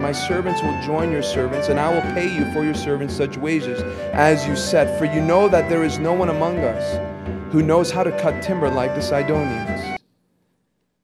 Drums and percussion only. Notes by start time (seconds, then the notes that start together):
0.29 frame drum
0.64 frame drum
0.99 frame drum
1.34 frame drum
1.69 frame drum
2.03 frame drum
2.38 frame drum
2.56 frame drum
2.74 frame drum
3.08 frame drum
3.27 frame drum
3.78 frame drum
4.13 frame drum
4.31 frame drum
4.47 frame drum
4.82 frame drum
5.17 frame drum
5.35 frame drum
5.52 frame drum
5.87 frame drum
6.21 frame drum
6.57 frame drum
6.74 frame drum
6.92 frame drum
7.09 frame drum
7.26 frame drum
7.44 frame drum
7.60 frame drum
8.30 frame drum
8.47 frame drum
8.65 frame drum
9.00 frame drum
9.34 frame drum
9.51 frame drum
9.68 frame drum